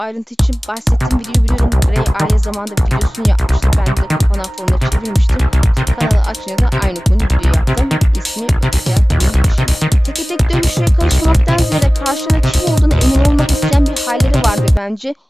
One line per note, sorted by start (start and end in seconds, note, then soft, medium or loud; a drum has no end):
0.39 0.44 C2 medium
0.39 14.77 D#4 medium
0.39 kick loud
0.39 closed hi-hat medium
0.53 closed hi-hat soft
0.63 14.77 C5 medium
0.63 closed hi-hat medium
0.77 closed hi-hat soft
0.87 0.94 A#1 medium
0.87 kick loud
0.87 closed hi-hat medium
0.99 1.06 C3 loud
0.99 8.63 A#5 medium
0.99 closed hi-hat soft
1.11 1.15 C2 medium
1.11 closed hi-hat medium
1.24 closed hi-hat soft
1.34 kick loud
1.34 closed hi-hat medium
1.48 1.54 C2 medium
1.48 closed hi-hat soft
1.58 1.66 C2 medium
1.58 closed hi-hat soft
1.72 1.80 C2 medium
1.72 closed hi-hat soft
1.82 1.90 A#1 medium
1.82 kick loud
1.82 closed hi-hat medium
1.96 2.01 C3 loud
1.96 closed hi-hat soft
2.06 2.10 C2 medium
2.06 closed hi-hat medium
2.19 2.25 D#3 medium
2.19 closed hi-hat soft
2.30 2.34 C2 medium
2.30 kick loud
2.30 closed hi-hat medium
2.43 closed hi-hat soft
2.54 closed hi-hat medium
2.67 closed hi-hat soft
2.77 2.85 A#1 medium
2.77 kick loud
2.77 closed hi-hat medium
2.91 2.97 C3 loud
2.91 closed hi-hat soft
3.01 3.06 C2 medium
3.01 closed hi-hat medium
3.15 closed hi-hat soft
3.25 kick loud
3.25 closed hi-hat medium
3.39 3.44 C2 medium
3.39 closed hi-hat soft
3.49 3.56 C2 medium
3.49 closed hi-hat soft
3.62 3.71 C2 medium
3.62 closed hi-hat soft
3.73 3.80 A#1 medium
3.73 kick loud
3.73 closed hi-hat medium
3.86 3.92 C3 loud
3.86 closed hi-hat soft
3.96 4.01 C2 medium
3.96 closed hi-hat medium
4.10 4.16 D#3 medium
4.10 closed hi-hat soft
4.20 4.25 C2 medium
4.20 kick loud
4.20 closed hi-hat medium
4.34 closed hi-hat soft
4.44 closed hi-hat medium
4.58 closed hi-hat soft
4.68 4.75 A#1 medium
4.68 kick loud
4.68 closed hi-hat medium
4.81 4.87 C3 loud
4.81 closed hi-hat soft
4.92 4.96 C2 medium
4.92 closed hi-hat medium
5.05 closed hi-hat soft
5.16 kick loud
5.16 closed hi-hat medium
5.29 5.35 C2 medium
5.29 closed hi-hat soft
5.39 5.47 C2 medium
5.39 closed hi-hat soft
5.53 5.61 C2 medium
5.53 closed hi-hat soft
5.63 5.71 A#1 medium
5.63 kick loud
5.63 closed hi-hat medium
5.77 5.82 C3 loud
5.77 closed hi-hat soft
5.87 5.91 C2 medium
5.87 closed hi-hat medium
6.01 6.06 D#3 medium
6.01 closed hi-hat soft
6.11 6.15 C2 medium
6.11 kick loud
6.11 closed hi-hat medium
6.24 closed hi-hat soft
6.35 closed hi-hat medium
6.48 closed hi-hat soft
6.58 6.66 A#1 medium
6.58 kick loud
6.58 closed hi-hat medium
6.72 6.78 C3 loud
6.72 closed hi-hat soft
6.82 6.87 C2 medium
6.82 closed hi-hat medium
6.96 closed hi-hat soft
7.06 kick loud
7.06 closed hi-hat medium
7.20 7.25 C2 medium
7.20 closed hi-hat soft
7.30 7.37 C2 medium
7.30 closed hi-hat soft
7.43 7.52 C2 medium
7.43 closed hi-hat soft
7.54 7.61 A#1 medium
7.54 kick loud
7.54 closed hi-hat medium
7.67 7.73 C3 loud
7.67 closed hi-hat soft
7.77 7.82 C2 medium
7.77 closed hi-hat medium
7.91 7.97 D#3 medium
7.91 closed hi-hat soft
8.01 8.06 C2 medium
8.01 kick loud
8.01 closed hi-hat medium
8.15 closed hi-hat soft
8.25 open hi-hat loud
8.39 closed hi-hat soft
8.49 8.56 A#1 medium
8.49 kick loud
8.49 closed hi-hat medium
8.61 8.68 C3 loud
8.61 14.77 D#5 medium
8.61 closed hi-hat soft
8.73 8.77 C2 medium
8.73 open hi-hat loud
8.86 mid tom medium
8.86 open hi-hat medium
8.96 kick loud
8.96 closed hi-hat medium
9.10 9.19 D#2 medium
9.10 closed hi-hat soft
9.10 mid tom medium
9.20 9.28 C2 medium
9.20 open hi-hat loud
9.34 9.42 C2 medium
9.34 closed hi-hat soft
9.44 9.52 A#1 medium
9.44 kick loud
9.44 closed hi-hat medium
9.58 9.63 C3 loud
9.58 closed hi-hat soft
9.68 9.72 C2 medium
9.68 open hi-hat loud
9.81 9.87 D#3 medium
9.81 closed hi-hat soft
9.92 9.96 C2 medium
9.92 kick loud
9.92 closed hi-hat medium
10.05 closed hi-hat soft
10.16 open hi-hat loud
10.29 closed hi-hat soft
10.39 10.47 A#1 medium
10.39 kick medium
10.39 closed hi-hat medium
10.53 10.59 C3 loud
10.53 closed hi-hat soft
10.63 10.68 C2 medium
10.63 open hi-hat loud
10.77 closed hi-hat soft
10.77 mid tom medium
10.87 kick loud
10.87 closed hi-hat medium
11.01 11.09 D#2 medium
11.01 closed hi-hat soft
11.11 11.18 C2 medium
11.11 open hi-hat loud
11.24 11.33 C2 medium
11.24 closed hi-hat soft
11.35 11.42 A#1 medium
11.35 kick medium
11.35 closed hi-hat medium
11.48 11.54 C3 loud
11.48 closed hi-hat soft
11.48 mid tom medium
11.58 11.63 C2 medium
11.58 mid tom medium
11.58 open hi-hat medium
11.72 11.78 D#3 medium
11.72 open hi-hat medium
11.82 11.87 C2 medium
11.82 kick loud
11.82 closed hi-hat medium
11.96 closed hi-hat soft
12.06 open hi-hat medium
12.19 closed hi-hat soft
12.30 12.37 A#1 medium
12.30 kick medium
12.30 closed hi-hat medium
12.43 12.49 C3 loud
12.43 closed hi-hat soft
12.54 12.58 C2 medium
12.54 open hi-hat medium
12.67 mid tom medium
12.67 open hi-hat medium
12.77 kick loud
12.77 closed hi-hat medium
12.91 12.99 D#2 medium
12.91 closed hi-hat soft
12.91 mid tom medium
13.01 13.09 C2 medium
13.01 open hi-hat loud
13.15 13.23 C2 medium
13.15 closed hi-hat soft
13.25 13.33 A#1 medium
13.25 kick medium
13.25 closed hi-hat medium
13.39 13.44 C3 loud
13.39 closed hi-hat soft
13.49 13.53 C2 medium
13.49 open hi-hat medium
13.62 13.68 D#3 medium
13.62 closed hi-hat soft
13.73 13.77 C2 medium
13.73 kick loud
13.73 closed hi-hat medium
13.86 closed hi-hat soft
13.96 open hi-hat loud
14.10 closed hi-hat soft
14.20 14.28 A#1 medium
14.20 kick loud
14.20 closed hi-hat medium
14.34 14.39 C3 loud
14.34 closed hi-hat soft
14.44 14.49 C2 medium
14.44 open hi-hat loud
14.58 closed hi-hat soft
14.58 mid tom medium
14.68 kick loud
14.68 closed hi-hat medium